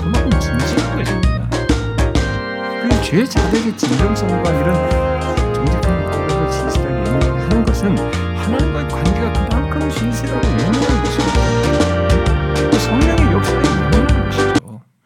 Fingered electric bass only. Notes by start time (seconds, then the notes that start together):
Already playing: E2
0.31 D#2
0.77 A#1
1.23 A#1
1.69 A1
2.15 G#1
2.91 G#1
3.37 G#1
3.99 G#1
4.45 D#2
4.91 D#2
5.37 A#1
5.83 F1
6.29 C2
6.75 C2
7.21 C2
7.67 A#1
8.13 F2
8.59 D2
8.88 C2
9.05 E2
9.51 D#2
9.97 A#1
10.43 A#1
10.89 B1
11.35 A#1
11.64 D2
11.81 F2
12.26 D2
12.72 A#1
13.01 G#1
13.18 G1
13.47 B1
13.63 D2
14.09 G1
14.55 A1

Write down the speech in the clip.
그만큼 진실한 것입니다. 그리고 죄 자백의 진정성과 이런 정직한 고백을 진실하게 예민하게 하는 것은 하나님과의 관계가 그만큼 진실하고 예민한 것입니다. 어? 그 성령의 역사에 예민한 것이죠.